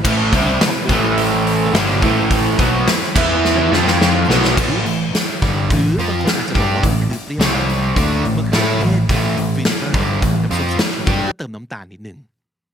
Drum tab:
CC |x---------------|------x---------|x---------------|----------------|
HH |--o-o-o-o-o-o-o-|o-o-o-----------|--o-o-o-o-o-o-o-|o-o-o-o-o-o-o-o-|
SD |----o-------oo--|----oo--o-ooo-oo|----o-o-----o---|----o-------o---|
BD |o-o---o-------o-|o-o---o---------|o-----o-o-----o-|o-------o-------|

CC |----------------|
HH |o-o-o-o-o-o-o-o-|
SD |----o-------o---|
BD |o-----o-o-----o-|